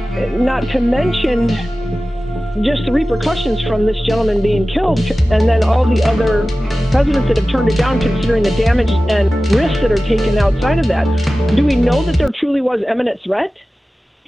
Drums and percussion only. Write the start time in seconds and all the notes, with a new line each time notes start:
0.62 open hi-hat
1.49 open hi-hat
3.23 open hi-hat
4.10 open hi-hat
4.97 open hi-hat
5.18 kick, closed hi-hat
5.40 closed hi-hat
5.62 closed hi-hat
5.96 closed hi-hat
5.98 closed hi-hat
6.02 snare, closed hi-hat
6.05 closed hi-hat
6.27 closed hi-hat
6.49 closed hi-hat
6.70 open hi-hat
6.92 kick, closed hi-hat
7.14 closed hi-hat
7.36 closed hi-hat
7.70 closed hi-hat
7.72 closed hi-hat
7.76 snare, closed hi-hat
7.79 closed hi-hat
8.01 snare, closed hi-hat
8.23 closed hi-hat
8.44 open hi-hat
8.66 kick, closed hi-hat
8.88 closed hi-hat
9.10 closed hi-hat
9.44 closed hi-hat
9.46 closed hi-hat
9.50 snare, closed hi-hat
9.53 closed hi-hat
9.75 closed hi-hat
9.97 closed hi-hat
10.18 open hi-hat
10.40 kick, closed hi-hat
10.62 closed hi-hat
10.83 closed hi-hat
11.18 closed hi-hat
11.20 closed hi-hat
11.24 snare, closed hi-hat
11.27 closed hi-hat
11.49 snare, closed hi-hat
11.70 closed hi-hat
11.92 open hi-hat
12.14 kick, closed hi-hat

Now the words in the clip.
not to mention just the repercussions from this gentleman being killed, and then all the other presidents that have turned it down, considering the damage and risks that are taken outside of that. Do we know that there truly was imminent threat?